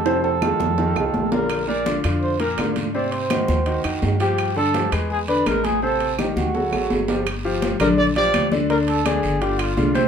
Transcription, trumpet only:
X:1
M:4/4
L:1/8
Q:1/4=167
K:Gm
V:1 name="Trumpet"
A A6 B- | B d2 z c B2 z | d c4 z2 G- | G A2 z ^G =B _B G |
A2 z ^F4 z | z3 B d d2 z | B A _A2 G F2 z |]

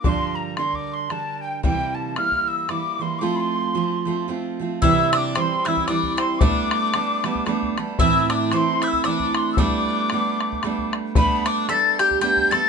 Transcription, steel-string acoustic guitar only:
X:1
M:3/4
L:1/8
Q:"Swing" 1/4=114
K:F
V:1 name="Steel-string acoustic guitar"
[G,,D,F,G,DB]2 [D,G,DB]2 [D,G,DB]2 | [C,E,G,B,E]2 [E,G,B,E]2 [E,G,B,E] [E,G,B,E] | [F,A,CF]2 [F,A,CF] [F,A,CF] [F,A,CF] [F,A,CF] | [K:C] [C,E,G,CE]2 [E,G,CE] [E,G,CE] [E,G,CE]2 |
[G,A,B,D]2 [G,A,B,D] [G,A,B,D] [G,A,B,D] [G,A,B,D] | [A,,E,A,CE]2 [E,A,CE]2 [E,A,CE]2 | [G,A,B,D]2 [G,A,B,D]2 [G,A,B,D]2 | [G,A,B,D]2 [G,A,B,D]2 [G,A,B,D] [G,A,B,D] |]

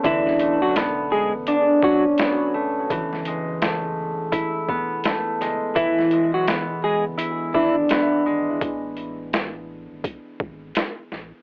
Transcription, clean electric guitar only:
X:1
M:4/4
L:1/16
Q:"Swing 16ths" 1/4=84
K:Emix
V:1 name="Clean electric guitar"
[E,E]3 [F,F] z2 [G,G] z3 [F,F] z4 z | z16 | [E,E]3 [F,F] z2 [G,G] z3 [E,E] z4 z | z16 |]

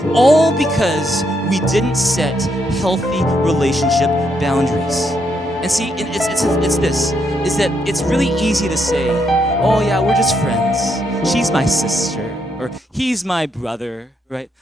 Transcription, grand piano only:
X:1
M:4/4
L:1/16
Q:"Swing" 1/4=75
K:Cphr
V:1 name="Grand piano"
c2 =d2 B6 z4 c2- | c2 f6 =d6 =e2 | =d6 z6 _c e g f | e f g =e f12 |]
V:2 name="Grand piano" clef=bass
[G,,=D,B,FB]8 [C,,C,G,=EB]8 | [F,,C,G,=D=A]16 | [=D,,=D,F,CA]8 [_D,,_D,F,E_c]8 | [C,,C,G,EB]8 [E,B,Fc]8 |]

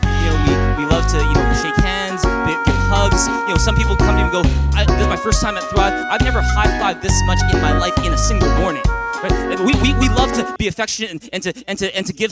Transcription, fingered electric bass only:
X:1
M:4/4
L:1/16
Q:"Swing 16ths" 1/4=68
K:F#
V:1 name="Fingered electric bass" clef=bass
F,,,2 F,,, z G,,,3 z4 z F,,,2 z2 | B,,,2 B,,, z C,,3 z4 z B,,,2 z2 | F,,,2 F,,, z G,,,3 z4 z F,,,2 z2 |]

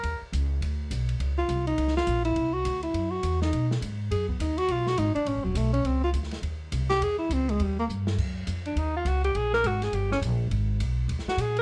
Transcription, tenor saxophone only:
X:1
M:4/4
L:1/8
Q:"Swing" 1/4=206
K:C#dor
V:1 name="Tenor saxophone"
A z6 z | z ^E2 D2 E2 =E- | E F2 E2 F2 D- | D z3 G B, D F |
^E F D =D C F, =A, C | ^B, ^E z4 z =G | G E ^B, G, =G, A, z2 | [K:Ebm] z8 |
z8 | z8 |]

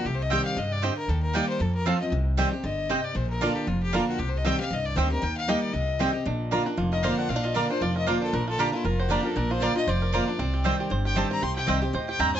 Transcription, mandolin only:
X:1
M:4/4
L:1/8
Q:"Swing" 1/4=232
K:Bb
V:1 name="Mandolin"
z2 [CGeg] z3 [CGeg] z | z2 [B,Geg] z3 [CFca] z | z2 [CGeg] z3 [CGeg] z | z2 [B,Fdb] z3 [B,Fdb] z |
z2 [CGeg] z3 [CGeg] z | z2 [B,Geg] z3 [CGeg] z | z2 [B,Fdb] z3 [B,Fdb] z | z2 [B,Fdb] z3 [B,Fdb] z |
z2 [B,Fdb] z3 [B,Fdb] z | z2 [B,Fdb] z3 [B,Fdb] z | z2 [CGeg] z3 [CGeg] z | z2 [CGeg] z3 [CGeg] z |]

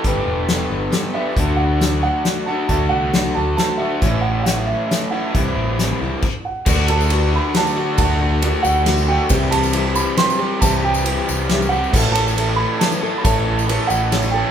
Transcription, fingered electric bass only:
X:1
M:3/4
L:1/16
Q:1/4=136
K:Dmix
V:1 name="Fingered electric bass" clef=bass
G,,,2 E,,,4 G,,,2 z4 | D,,8 z4 | D,,2 C,,4 D,,2 z4 | A,,,8 z4 |
C,,2 A,,,4 C,, z4 z | D,,8 z4 | D,,6 D,,6 | C,,8 z4 |
C,,6 C,,6 | A,,,8 z4 | A,,,6 A,,,6 |]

